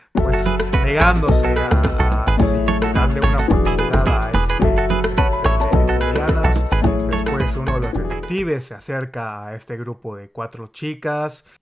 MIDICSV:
0, 0, Header, 1, 5, 480
1, 0, Start_track
1, 0, Key_signature, 3, "minor"
1, 0, Tempo, 555556
1, 150, Time_signature, 4, 2, 24, 8
1, 9971, End_track
2, 0, Start_track
2, 0, Title_t, "Clean electric guitar"
2, 0, Program_c, 0, 27
2, 289, Note_on_c, 0, 69, 78
2, 296, Note_on_c, 0, 66, 60
2, 348, Note_off_c, 0, 69, 0
2, 353, Note_off_c, 0, 66, 0
2, 397, Note_on_c, 0, 71, 79
2, 404, Note_on_c, 0, 68, 62
2, 469, Note_off_c, 0, 71, 0
2, 474, Note_off_c, 0, 68, 0
2, 638, Note_on_c, 0, 71, 78
2, 645, Note_on_c, 0, 66, 61
2, 710, Note_off_c, 0, 71, 0
2, 715, Note_off_c, 0, 66, 0
2, 876, Note_on_c, 0, 73, 80
2, 884, Note_on_c, 0, 69, 59
2, 949, Note_off_c, 0, 73, 0
2, 954, Note_off_c, 0, 69, 0
2, 1248, Note_on_c, 0, 69, 77
2, 1255, Note_on_c, 0, 66, 57
2, 1307, Note_off_c, 0, 69, 0
2, 1312, Note_off_c, 0, 66, 0
2, 1356, Note_on_c, 0, 71, 80
2, 1363, Note_on_c, 0, 68, 60
2, 1429, Note_off_c, 0, 71, 0
2, 1433, Note_off_c, 0, 68, 0
2, 1728, Note_on_c, 0, 69, 75
2, 1735, Note_on_c, 0, 66, 59
2, 1787, Note_off_c, 0, 69, 0
2, 1792, Note_off_c, 0, 66, 0
2, 1968, Note_on_c, 0, 71, 69
2, 1975, Note_on_c, 0, 68, 56
2, 2027, Note_off_c, 0, 71, 0
2, 2032, Note_off_c, 0, 68, 0
2, 2316, Note_on_c, 0, 73, 79
2, 2323, Note_on_c, 0, 69, 60
2, 2388, Note_off_c, 0, 73, 0
2, 2393, Note_off_c, 0, 69, 0
2, 2449, Note_on_c, 0, 69, 76
2, 2455, Note_on_c, 0, 66, 59
2, 2507, Note_off_c, 0, 69, 0
2, 2512, Note_off_c, 0, 66, 0
2, 2556, Note_on_c, 0, 71, 83
2, 2563, Note_on_c, 0, 68, 62
2, 2629, Note_off_c, 0, 71, 0
2, 2634, Note_off_c, 0, 68, 0
2, 2796, Note_on_c, 0, 73, 76
2, 2803, Note_on_c, 0, 69, 62
2, 2869, Note_off_c, 0, 73, 0
2, 2874, Note_off_c, 0, 69, 0
2, 2928, Note_on_c, 0, 69, 68
2, 2935, Note_on_c, 0, 66, 51
2, 2987, Note_off_c, 0, 69, 0
2, 2992, Note_off_c, 0, 66, 0
2, 3166, Note_on_c, 0, 68, 79
2, 3173, Note_on_c, 0, 64, 62
2, 3226, Note_off_c, 0, 68, 0
2, 3231, Note_off_c, 0, 64, 0
2, 3274, Note_on_c, 0, 71, 80
2, 3281, Note_on_c, 0, 68, 64
2, 3347, Note_off_c, 0, 71, 0
2, 3352, Note_off_c, 0, 68, 0
2, 3514, Note_on_c, 0, 68, 76
2, 3521, Note_on_c, 0, 64, 59
2, 3587, Note_off_c, 0, 68, 0
2, 3592, Note_off_c, 0, 64, 0
2, 3754, Note_on_c, 0, 71, 70
2, 3761, Note_on_c, 0, 68, 55
2, 3827, Note_off_c, 0, 71, 0
2, 3832, Note_off_c, 0, 68, 0
2, 3885, Note_on_c, 0, 71, 79
2, 3893, Note_on_c, 0, 68, 63
2, 3945, Note_off_c, 0, 71, 0
2, 3950, Note_off_c, 0, 68, 0
2, 4127, Note_on_c, 0, 69, 82
2, 4134, Note_on_c, 0, 66, 63
2, 4187, Note_off_c, 0, 69, 0
2, 4192, Note_off_c, 0, 66, 0
2, 4235, Note_on_c, 0, 71, 82
2, 4242, Note_on_c, 0, 68, 64
2, 4308, Note_off_c, 0, 71, 0
2, 4313, Note_off_c, 0, 68, 0
2, 4476, Note_on_c, 0, 71, 82
2, 4482, Note_on_c, 0, 66, 62
2, 4548, Note_off_c, 0, 71, 0
2, 4553, Note_off_c, 0, 66, 0
2, 4715, Note_on_c, 0, 73, 76
2, 4722, Note_on_c, 0, 69, 59
2, 4788, Note_off_c, 0, 73, 0
2, 4793, Note_off_c, 0, 69, 0
2, 5088, Note_on_c, 0, 69, 75
2, 5094, Note_on_c, 0, 66, 60
2, 5147, Note_off_c, 0, 69, 0
2, 5152, Note_off_c, 0, 66, 0
2, 5196, Note_on_c, 0, 71, 80
2, 5204, Note_on_c, 0, 68, 60
2, 5269, Note_off_c, 0, 71, 0
2, 5274, Note_off_c, 0, 68, 0
2, 5569, Note_on_c, 0, 69, 76
2, 5576, Note_on_c, 0, 66, 58
2, 5628, Note_off_c, 0, 69, 0
2, 5633, Note_off_c, 0, 66, 0
2, 5810, Note_on_c, 0, 71, 71
2, 5817, Note_on_c, 0, 68, 57
2, 5869, Note_off_c, 0, 71, 0
2, 5873, Note_off_c, 0, 68, 0
2, 6157, Note_on_c, 0, 73, 78
2, 6163, Note_on_c, 0, 69, 60
2, 6229, Note_off_c, 0, 73, 0
2, 6234, Note_off_c, 0, 69, 0
2, 6289, Note_on_c, 0, 69, 76
2, 6296, Note_on_c, 0, 66, 60
2, 6348, Note_off_c, 0, 69, 0
2, 6353, Note_off_c, 0, 66, 0
2, 6397, Note_on_c, 0, 71, 82
2, 6403, Note_on_c, 0, 68, 63
2, 6469, Note_off_c, 0, 71, 0
2, 6474, Note_off_c, 0, 68, 0
2, 6637, Note_on_c, 0, 73, 79
2, 6644, Note_on_c, 0, 69, 61
2, 6709, Note_off_c, 0, 73, 0
2, 6714, Note_off_c, 0, 69, 0
2, 6767, Note_on_c, 0, 69, 66
2, 6774, Note_on_c, 0, 66, 50
2, 6827, Note_off_c, 0, 69, 0
2, 6831, Note_off_c, 0, 66, 0
2, 7008, Note_on_c, 0, 68, 84
2, 7014, Note_on_c, 0, 64, 63
2, 7067, Note_off_c, 0, 68, 0
2, 7072, Note_off_c, 0, 64, 0
2, 7115, Note_on_c, 0, 71, 78
2, 7122, Note_on_c, 0, 68, 61
2, 7188, Note_off_c, 0, 71, 0
2, 7193, Note_off_c, 0, 68, 0
2, 7356, Note_on_c, 0, 68, 74
2, 7362, Note_on_c, 0, 64, 59
2, 7428, Note_off_c, 0, 68, 0
2, 7433, Note_off_c, 0, 64, 0
2, 7597, Note_on_c, 0, 71, 69
2, 7604, Note_on_c, 0, 68, 53
2, 7669, Note_off_c, 0, 71, 0
2, 7674, Note_off_c, 0, 68, 0
2, 7728, Note_on_c, 0, 71, 79
2, 7735, Note_on_c, 0, 68, 61
2, 7787, Note_off_c, 0, 71, 0
2, 7792, Note_off_c, 0, 68, 0
2, 9971, End_track
3, 0, Start_track
3, 0, Title_t, "Grand piano"
3, 0, Program_c, 1, 0
3, 128, Note_on_c, 1, 54, 75
3, 143, Note_on_c, 1, 66, 66
3, 157, Note_on_c, 1, 69, 66
3, 171, Note_on_c, 1, 76, 80
3, 293, Control_c, 1, 64, 127
3, 1080, Note_off_c, 1, 54, 0
3, 1087, Note_off_c, 1, 66, 0
3, 1088, Note_on_c, 1, 59, 74
3, 1095, Note_off_c, 1, 69, 0
3, 1102, Note_off_c, 1, 76, 0
3, 1102, Note_on_c, 1, 66, 70
3, 1117, Note_on_c, 1, 69, 66
3, 1121, Control_c, 1, 64, 0
3, 1131, Note_on_c, 1, 75, 86
3, 1298, Control_c, 1, 64, 127
3, 2040, Note_off_c, 1, 59, 0
3, 2047, Note_off_c, 1, 66, 0
3, 2048, Note_on_c, 1, 57, 76
3, 2055, Note_off_c, 1, 69, 0
3, 2062, Note_off_c, 1, 75, 0
3, 2062, Note_on_c, 1, 64, 68
3, 2076, Note_on_c, 1, 68, 67
3, 2080, Control_c, 1, 64, 0
3, 2090, Note_on_c, 1, 73, 83
3, 2215, Control_c, 1, 64, 127
3, 3000, Note_off_c, 1, 57, 0
3, 3007, Note_off_c, 1, 64, 0
3, 3007, Note_on_c, 1, 52, 75
3, 3014, Note_off_c, 1, 68, 0
3, 3021, Note_off_c, 1, 73, 0
3, 3021, Note_on_c, 1, 62, 70
3, 3036, Note_on_c, 1, 66, 68
3, 3043, Control_c, 1, 64, 0
3, 3050, Note_on_c, 1, 68, 85
3, 3168, Control_c, 1, 64, 127
3, 3959, Note_off_c, 1, 52, 0
3, 3967, Note_off_c, 1, 62, 0
3, 3968, Note_on_c, 1, 54, 73
3, 3970, Note_off_c, 1, 66, 0
3, 3981, Note_off_c, 1, 68, 0
3, 3983, Note_on_c, 1, 66, 68
3, 3997, Note_on_c, 1, 69, 69
3, 4003, Control_c, 1, 64, 0
3, 4011, Note_on_c, 1, 76, 84
3, 4163, Control_c, 1, 64, 127
3, 4471, Note_off_c, 1, 76, 0
3, 4471, Note_on_c, 1, 81, 66
3, 4475, Note_on_c, 1, 73, 56
3, 4596, Note_off_c, 1, 81, 0
3, 4598, Note_off_c, 1, 73, 0
3, 4603, Note_on_c, 1, 83, 72
3, 4705, Note_off_c, 1, 83, 0
3, 4710, Note_on_c, 1, 85, 70
3, 4716, Note_on_c, 1, 76, 57
3, 4836, Note_off_c, 1, 85, 0
3, 4839, Note_off_c, 1, 76, 0
3, 4843, Note_on_c, 1, 81, 66
3, 4848, Note_on_c, 1, 73, 55
3, 4920, Note_off_c, 1, 54, 0
3, 4927, Note_off_c, 1, 66, 0
3, 4927, Note_on_c, 1, 59, 75
3, 4935, Note_off_c, 1, 69, 0
3, 4941, Note_on_c, 1, 66, 70
3, 4955, Note_on_c, 1, 69, 71
3, 4963, Control_c, 1, 64, 0
3, 4971, Note_on_c, 1, 75, 82
3, 5071, Note_off_c, 1, 81, 0
3, 5074, Note_off_c, 1, 73, 0
3, 5127, Control_c, 1, 64, 127
3, 5880, Note_off_c, 1, 59, 0
3, 5887, Note_off_c, 1, 66, 0
3, 5887, Note_on_c, 1, 57, 73
3, 5894, Note_off_c, 1, 69, 0
3, 5902, Note_off_c, 1, 75, 0
3, 5902, Note_on_c, 1, 64, 66
3, 5916, Note_on_c, 1, 68, 68
3, 5921, Control_c, 1, 64, 0
3, 5931, Note_on_c, 1, 73, 83
3, 6095, Control_c, 1, 64, 127
3, 6839, Note_off_c, 1, 57, 0
3, 6847, Note_off_c, 1, 64, 0
3, 6850, Note_on_c, 1, 52, 77
3, 6854, Note_off_c, 1, 68, 0
3, 6862, Note_off_c, 1, 73, 0
3, 6864, Note_on_c, 1, 62, 71
3, 6878, Note_on_c, 1, 66, 67
3, 6883, Control_c, 1, 64, 0
3, 6892, Note_on_c, 1, 67, 67
3, 6943, Note_off_c, 1, 67, 0
3, 6948, Note_on_c, 1, 68, 84
3, 7024, Control_c, 1, 64, 127
3, 7801, Note_off_c, 1, 52, 0
3, 7808, Note_off_c, 1, 62, 0
3, 7815, Note_off_c, 1, 66, 0
3, 7840, Control_c, 1, 64, 0
3, 7851, Note_off_c, 1, 68, 0
3, 9971, End_track
4, 0, Start_track
4, 0, Title_t, "Log drum bass"
4, 0, Program_c, 2, 39
4, 150, Note_on_c, 2, 30, 109
4, 836, Note_off_c, 2, 30, 0
4, 871, Note_on_c, 2, 33, 92
4, 1059, Note_off_c, 2, 33, 0
4, 1111, Note_on_c, 2, 35, 90
4, 1403, Note_off_c, 2, 35, 0
4, 1483, Note_on_c, 2, 37, 89
4, 1671, Note_off_c, 2, 37, 0
4, 1723, Note_on_c, 2, 35, 90
4, 1911, Note_off_c, 2, 35, 0
4, 1963, Note_on_c, 2, 32, 95
4, 2048, Note_off_c, 2, 32, 0
4, 2070, Note_on_c, 2, 33, 103
4, 2756, Note_off_c, 2, 33, 0
4, 2791, Note_on_c, 2, 32, 91
4, 2979, Note_off_c, 2, 32, 0
4, 3030, Note_on_c, 2, 28, 99
4, 3323, Note_off_c, 2, 28, 0
4, 3402, Note_on_c, 2, 30, 95
4, 3487, Note_off_c, 2, 30, 0
4, 3750, Note_on_c, 2, 28, 86
4, 3939, Note_off_c, 2, 28, 0
4, 3990, Note_on_c, 2, 30, 101
4, 4676, Note_off_c, 2, 30, 0
4, 4710, Note_on_c, 2, 33, 92
4, 4899, Note_off_c, 2, 33, 0
4, 4950, Note_on_c, 2, 35, 95
4, 5322, Note_on_c, 2, 37, 85
4, 5335, Note_off_c, 2, 35, 0
4, 5511, Note_off_c, 2, 37, 0
4, 5563, Note_on_c, 2, 35, 87
4, 5752, Note_off_c, 2, 35, 0
4, 5804, Note_on_c, 2, 32, 95
4, 5888, Note_off_c, 2, 32, 0
4, 5911, Note_on_c, 2, 33, 100
4, 6596, Note_off_c, 2, 33, 0
4, 6631, Note_on_c, 2, 32, 97
4, 6820, Note_off_c, 2, 32, 0
4, 6871, Note_on_c, 2, 28, 105
4, 7163, Note_off_c, 2, 28, 0
4, 7243, Note_on_c, 2, 30, 88
4, 7328, Note_off_c, 2, 30, 0
4, 7590, Note_on_c, 2, 30, 81
4, 7779, Note_off_c, 2, 30, 0
4, 9971, End_track
5, 0, Start_track
5, 0, Title_t, "Drums"
5, 150, Note_on_c, 9, 36, 111
5, 150, Note_on_c, 9, 82, 78
5, 152, Note_on_c, 9, 64, 77
5, 236, Note_off_c, 9, 82, 0
5, 237, Note_off_c, 9, 36, 0
5, 239, Note_off_c, 9, 64, 0
5, 280, Note_on_c, 9, 82, 47
5, 367, Note_off_c, 9, 82, 0
5, 390, Note_on_c, 9, 82, 51
5, 392, Note_on_c, 9, 61, 58
5, 392, Note_on_c, 9, 64, 82
5, 476, Note_off_c, 9, 82, 0
5, 479, Note_off_c, 9, 61, 0
5, 479, Note_off_c, 9, 64, 0
5, 515, Note_on_c, 9, 37, 113
5, 524, Note_on_c, 9, 82, 98
5, 601, Note_off_c, 9, 37, 0
5, 610, Note_off_c, 9, 82, 0
5, 630, Note_on_c, 9, 82, 75
5, 632, Note_on_c, 9, 36, 94
5, 634, Note_on_c, 9, 60, 69
5, 716, Note_off_c, 9, 82, 0
5, 718, Note_off_c, 9, 36, 0
5, 721, Note_off_c, 9, 60, 0
5, 768, Note_on_c, 9, 82, 45
5, 854, Note_off_c, 9, 82, 0
5, 863, Note_on_c, 9, 37, 96
5, 880, Note_on_c, 9, 82, 60
5, 949, Note_off_c, 9, 37, 0
5, 967, Note_off_c, 9, 82, 0
5, 1000, Note_on_c, 9, 60, 57
5, 1008, Note_on_c, 9, 82, 92
5, 1087, Note_off_c, 9, 60, 0
5, 1095, Note_off_c, 9, 82, 0
5, 1103, Note_on_c, 9, 82, 78
5, 1111, Note_on_c, 9, 36, 109
5, 1112, Note_on_c, 9, 64, 73
5, 1189, Note_off_c, 9, 82, 0
5, 1197, Note_off_c, 9, 36, 0
5, 1198, Note_off_c, 9, 64, 0
5, 1241, Note_on_c, 9, 82, 53
5, 1327, Note_off_c, 9, 82, 0
5, 1351, Note_on_c, 9, 37, 84
5, 1354, Note_on_c, 9, 82, 50
5, 1437, Note_off_c, 9, 37, 0
5, 1440, Note_off_c, 9, 82, 0
5, 1479, Note_on_c, 9, 37, 100
5, 1479, Note_on_c, 9, 61, 76
5, 1484, Note_on_c, 9, 82, 98
5, 1565, Note_off_c, 9, 37, 0
5, 1565, Note_off_c, 9, 61, 0
5, 1570, Note_off_c, 9, 82, 0
5, 1586, Note_on_c, 9, 60, 74
5, 1592, Note_on_c, 9, 82, 63
5, 1593, Note_on_c, 9, 36, 89
5, 1594, Note_on_c, 9, 37, 100
5, 1672, Note_off_c, 9, 60, 0
5, 1679, Note_off_c, 9, 36, 0
5, 1679, Note_off_c, 9, 82, 0
5, 1681, Note_off_c, 9, 37, 0
5, 1726, Note_on_c, 9, 82, 53
5, 1812, Note_off_c, 9, 82, 0
5, 1828, Note_on_c, 9, 61, 75
5, 1829, Note_on_c, 9, 82, 52
5, 1914, Note_off_c, 9, 61, 0
5, 1916, Note_off_c, 9, 82, 0
5, 1959, Note_on_c, 9, 82, 86
5, 2045, Note_off_c, 9, 82, 0
5, 2070, Note_on_c, 9, 36, 113
5, 2071, Note_on_c, 9, 82, 79
5, 2073, Note_on_c, 9, 64, 80
5, 2157, Note_off_c, 9, 36, 0
5, 2157, Note_off_c, 9, 82, 0
5, 2159, Note_off_c, 9, 64, 0
5, 2201, Note_on_c, 9, 82, 44
5, 2287, Note_off_c, 9, 82, 0
5, 2310, Note_on_c, 9, 82, 51
5, 2313, Note_on_c, 9, 61, 60
5, 2313, Note_on_c, 9, 64, 78
5, 2396, Note_off_c, 9, 82, 0
5, 2400, Note_off_c, 9, 61, 0
5, 2400, Note_off_c, 9, 64, 0
5, 2436, Note_on_c, 9, 37, 113
5, 2445, Note_on_c, 9, 82, 99
5, 2522, Note_off_c, 9, 37, 0
5, 2531, Note_off_c, 9, 82, 0
5, 2550, Note_on_c, 9, 82, 73
5, 2552, Note_on_c, 9, 36, 91
5, 2554, Note_on_c, 9, 60, 70
5, 2637, Note_off_c, 9, 82, 0
5, 2638, Note_off_c, 9, 36, 0
5, 2641, Note_off_c, 9, 60, 0
5, 2688, Note_on_c, 9, 82, 47
5, 2774, Note_off_c, 9, 82, 0
5, 2783, Note_on_c, 9, 37, 90
5, 2800, Note_on_c, 9, 82, 59
5, 2869, Note_off_c, 9, 37, 0
5, 2887, Note_off_c, 9, 82, 0
5, 2920, Note_on_c, 9, 60, 56
5, 2929, Note_on_c, 9, 82, 96
5, 3006, Note_off_c, 9, 60, 0
5, 3015, Note_off_c, 9, 82, 0
5, 3023, Note_on_c, 9, 82, 78
5, 3031, Note_on_c, 9, 36, 111
5, 3032, Note_on_c, 9, 64, 75
5, 3109, Note_off_c, 9, 82, 0
5, 3117, Note_off_c, 9, 36, 0
5, 3118, Note_off_c, 9, 64, 0
5, 3162, Note_on_c, 9, 82, 50
5, 3248, Note_off_c, 9, 82, 0
5, 3270, Note_on_c, 9, 37, 86
5, 3274, Note_on_c, 9, 82, 50
5, 3357, Note_off_c, 9, 37, 0
5, 3360, Note_off_c, 9, 82, 0
5, 3399, Note_on_c, 9, 37, 100
5, 3399, Note_on_c, 9, 61, 74
5, 3404, Note_on_c, 9, 82, 92
5, 3485, Note_off_c, 9, 37, 0
5, 3485, Note_off_c, 9, 61, 0
5, 3490, Note_off_c, 9, 82, 0
5, 3504, Note_on_c, 9, 60, 75
5, 3511, Note_on_c, 9, 82, 62
5, 3512, Note_on_c, 9, 36, 93
5, 3591, Note_off_c, 9, 60, 0
5, 3598, Note_off_c, 9, 82, 0
5, 3599, Note_off_c, 9, 36, 0
5, 3646, Note_on_c, 9, 82, 55
5, 3732, Note_off_c, 9, 82, 0
5, 3747, Note_on_c, 9, 61, 76
5, 3749, Note_on_c, 9, 82, 51
5, 3833, Note_off_c, 9, 61, 0
5, 3835, Note_off_c, 9, 82, 0
5, 3879, Note_on_c, 9, 82, 89
5, 3965, Note_off_c, 9, 82, 0
5, 3990, Note_on_c, 9, 36, 110
5, 3990, Note_on_c, 9, 82, 79
5, 3992, Note_on_c, 9, 64, 78
5, 4077, Note_off_c, 9, 36, 0
5, 4077, Note_off_c, 9, 82, 0
5, 4078, Note_off_c, 9, 64, 0
5, 4121, Note_on_c, 9, 82, 46
5, 4207, Note_off_c, 9, 82, 0
5, 4230, Note_on_c, 9, 82, 55
5, 4233, Note_on_c, 9, 61, 58
5, 4233, Note_on_c, 9, 64, 82
5, 4316, Note_off_c, 9, 82, 0
5, 4319, Note_off_c, 9, 61, 0
5, 4319, Note_off_c, 9, 64, 0
5, 4355, Note_on_c, 9, 37, 118
5, 4364, Note_on_c, 9, 82, 98
5, 4442, Note_off_c, 9, 37, 0
5, 4451, Note_off_c, 9, 82, 0
5, 4470, Note_on_c, 9, 82, 74
5, 4471, Note_on_c, 9, 36, 93
5, 4474, Note_on_c, 9, 60, 74
5, 4556, Note_off_c, 9, 82, 0
5, 4558, Note_off_c, 9, 36, 0
5, 4561, Note_off_c, 9, 60, 0
5, 4609, Note_on_c, 9, 82, 44
5, 4695, Note_off_c, 9, 82, 0
5, 4703, Note_on_c, 9, 37, 96
5, 4721, Note_on_c, 9, 82, 59
5, 4790, Note_off_c, 9, 37, 0
5, 4807, Note_off_c, 9, 82, 0
5, 4838, Note_on_c, 9, 60, 56
5, 4848, Note_on_c, 9, 82, 94
5, 4925, Note_off_c, 9, 60, 0
5, 4934, Note_off_c, 9, 82, 0
5, 4943, Note_on_c, 9, 82, 80
5, 4950, Note_on_c, 9, 36, 113
5, 4950, Note_on_c, 9, 64, 73
5, 5030, Note_off_c, 9, 82, 0
5, 5036, Note_off_c, 9, 64, 0
5, 5037, Note_off_c, 9, 36, 0
5, 5081, Note_on_c, 9, 82, 50
5, 5167, Note_off_c, 9, 82, 0
5, 5191, Note_on_c, 9, 37, 84
5, 5194, Note_on_c, 9, 82, 50
5, 5277, Note_off_c, 9, 37, 0
5, 5281, Note_off_c, 9, 82, 0
5, 5317, Note_on_c, 9, 61, 76
5, 5319, Note_on_c, 9, 37, 98
5, 5324, Note_on_c, 9, 82, 92
5, 5404, Note_off_c, 9, 61, 0
5, 5405, Note_off_c, 9, 37, 0
5, 5410, Note_off_c, 9, 82, 0
5, 5423, Note_on_c, 9, 60, 76
5, 5432, Note_on_c, 9, 82, 62
5, 5433, Note_on_c, 9, 36, 89
5, 5434, Note_on_c, 9, 37, 99
5, 5510, Note_off_c, 9, 60, 0
5, 5518, Note_off_c, 9, 82, 0
5, 5519, Note_off_c, 9, 36, 0
5, 5520, Note_off_c, 9, 37, 0
5, 5566, Note_on_c, 9, 82, 57
5, 5652, Note_off_c, 9, 82, 0
5, 5665, Note_on_c, 9, 61, 74
5, 5669, Note_on_c, 9, 82, 54
5, 5752, Note_off_c, 9, 61, 0
5, 5756, Note_off_c, 9, 82, 0
5, 5800, Note_on_c, 9, 82, 87
5, 5887, Note_off_c, 9, 82, 0
5, 5911, Note_on_c, 9, 36, 107
5, 5911, Note_on_c, 9, 64, 78
5, 5911, Note_on_c, 9, 82, 83
5, 5997, Note_off_c, 9, 36, 0
5, 5997, Note_off_c, 9, 64, 0
5, 5997, Note_off_c, 9, 82, 0
5, 6042, Note_on_c, 9, 82, 48
5, 6128, Note_off_c, 9, 82, 0
5, 6150, Note_on_c, 9, 82, 52
5, 6152, Note_on_c, 9, 61, 58
5, 6152, Note_on_c, 9, 64, 79
5, 6237, Note_off_c, 9, 82, 0
5, 6238, Note_off_c, 9, 61, 0
5, 6238, Note_off_c, 9, 64, 0
5, 6276, Note_on_c, 9, 37, 110
5, 6285, Note_on_c, 9, 82, 98
5, 6291, Note_on_c, 9, 61, 68
5, 6362, Note_off_c, 9, 37, 0
5, 6371, Note_off_c, 9, 82, 0
5, 6378, Note_off_c, 9, 61, 0
5, 6391, Note_on_c, 9, 82, 75
5, 6392, Note_on_c, 9, 36, 95
5, 6394, Note_on_c, 9, 60, 72
5, 6477, Note_off_c, 9, 82, 0
5, 6478, Note_off_c, 9, 36, 0
5, 6480, Note_off_c, 9, 60, 0
5, 6528, Note_on_c, 9, 82, 44
5, 6615, Note_off_c, 9, 82, 0
5, 6623, Note_on_c, 9, 37, 93
5, 6638, Note_on_c, 9, 60, 58
5, 6641, Note_on_c, 9, 82, 58
5, 6710, Note_off_c, 9, 37, 0
5, 6724, Note_off_c, 9, 60, 0
5, 6727, Note_off_c, 9, 82, 0
5, 6760, Note_on_c, 9, 60, 58
5, 6769, Note_on_c, 9, 82, 90
5, 6847, Note_off_c, 9, 60, 0
5, 6856, Note_off_c, 9, 82, 0
5, 6863, Note_on_c, 9, 82, 81
5, 6872, Note_on_c, 9, 64, 75
5, 6949, Note_off_c, 9, 82, 0
5, 6959, Note_off_c, 9, 64, 0
5, 7001, Note_on_c, 9, 82, 51
5, 7088, Note_off_c, 9, 82, 0
5, 7112, Note_on_c, 9, 37, 83
5, 7115, Note_on_c, 9, 82, 49
5, 7198, Note_off_c, 9, 37, 0
5, 7202, Note_off_c, 9, 82, 0
5, 7239, Note_on_c, 9, 37, 100
5, 7239, Note_on_c, 9, 61, 75
5, 7244, Note_on_c, 9, 82, 98
5, 7326, Note_off_c, 9, 37, 0
5, 7326, Note_off_c, 9, 61, 0
5, 7331, Note_off_c, 9, 82, 0
5, 7345, Note_on_c, 9, 60, 77
5, 7352, Note_on_c, 9, 82, 61
5, 7432, Note_off_c, 9, 60, 0
5, 7438, Note_off_c, 9, 82, 0
5, 7486, Note_on_c, 9, 82, 55
5, 7572, Note_off_c, 9, 82, 0
5, 7587, Note_on_c, 9, 61, 78
5, 7589, Note_on_c, 9, 82, 52
5, 7674, Note_off_c, 9, 61, 0
5, 7675, Note_off_c, 9, 82, 0
5, 7719, Note_on_c, 9, 82, 83
5, 7805, Note_off_c, 9, 82, 0
5, 9971, End_track
0, 0, End_of_file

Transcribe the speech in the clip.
pues negándose a, si darle una oportunidad a este, a este David Boreanas. Después uno de los detectives se acerca a este grupo de cuatro chicas